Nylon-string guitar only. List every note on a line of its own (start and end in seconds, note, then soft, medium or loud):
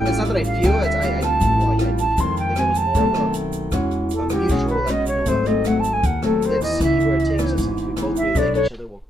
0.00 0.62 A2 medium
0.07 0.61 G3 medium
0.07 0.61 C#4 medium
0.07 0.61 F4 medium
0.65 1.39 D3 medium
0.65 0.99 G3 medium
0.65 1.00 C4 medium
0.65 1.00 F4 medium
1.02 1.18 G3 medium
1.02 1.19 C4 medium
1.02 1.19 F4 medium
1.22 1.76 G3 medium
1.22 1.77 C4 medium
1.22 1.77 F4 medium
1.42 2.16 A2 medium
1.80 2.05 G3 soft
1.80 2.06 C4 medium
1.80 2.06 F4 medium
2.19 2.93 F2 medium
2.19 2.54 D#3 medium
2.19 2.54 G#3 medium
2.19 2.54 C4 medium
2.57 2.83 D#3 medium
2.57 2.83 G#3 medium
2.57 2.83 C4 medium
2.96 3.71 B2 medium
2.96 3.06 D#3 medium
2.96 3.07 A3 medium
2.96 3.07 C4 medium
3.15 3.69 D#3 medium
3.15 3.69 A3 medium
3.15 3.70 C4 medium
3.73 4.48 E3 medium
3.73 4.11 G#3 medium
3.73 4.11 C#4 medium
3.73 4.11 F#4 medium
4.30 4.46 G#3 medium
4.30 4.46 C#4 medium
4.30 4.47 F#4 medium
4.50 5.25 B2 medium
4.50 4.74 G#3 medium
4.50 4.75 C#4 medium
4.50 4.75 F#4 medium
4.88 5.25 G#3 medium
4.88 5.25 C#4 medium
4.88 5.25 F#4 medium
5.26 6.02 G#2 medium
5.26 5.43 F#3 medium
5.26 5.43 A3 medium
5.26 5.43 C4 medium
5.46 5.62 F#3 medium
5.46 5.62 A3 medium
5.46 5.62 C4 medium
5.65 6.03 F#3 medium
5.65 6.04 A3 medium
5.65 6.04 C4 medium
6.04 6.79 D#3 medium
6.23 6.58 F#3 medium
6.23 6.59 A3 medium
6.23 6.59 C4 medium
6.61 7.35 E3 medium
6.61 7.36 B3 medium
6.81 7.56 C#3 medium
7.39 7.93 E3 medium
7.39 7.94 B3 medium
7.39 7.94 D#4 medium
7.59 8.33 G#2 medium
7.97 8.23 E3 medium
7.97 8.23 B3 medium
7.97 8.23 D#4 medium
8.35 8.68 B3 medium
8.35 8.51 D4 medium
8.35 8.51 A4 medium
8.35 8.52 C#5 medium
8.54 8.68 D4 medium
8.54 8.68 A4 medium
8.54 8.68 C#5 medium